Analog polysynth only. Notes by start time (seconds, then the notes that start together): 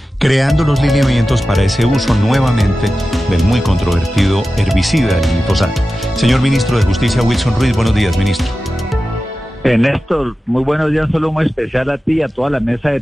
0.50 A3 C#4 E4 A4
1.29 A3 C#4 E4 A4
2.60 G#3 B3 E4 G#4
3.39 G#3 B3 E4 G#4
4.71 A3 C#4 E4 A4
5.50 A3 C#4 E4 A4
6.81 G3 B3 E4 F#4
7.60 G3 B3 E4 F#4
8.52 G3 B3 E4 F#4
8.92 A3 C#4 E4 A4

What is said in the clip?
creando los lineamientos para ese uso nuevamente del muy controvertido herbicida, el glifosato. Señor ministro de Justicia, Wilson Ruiz, buenos días, ministro. Néstor, muy buenos días, solo muy especial a ti y a toda la mesa de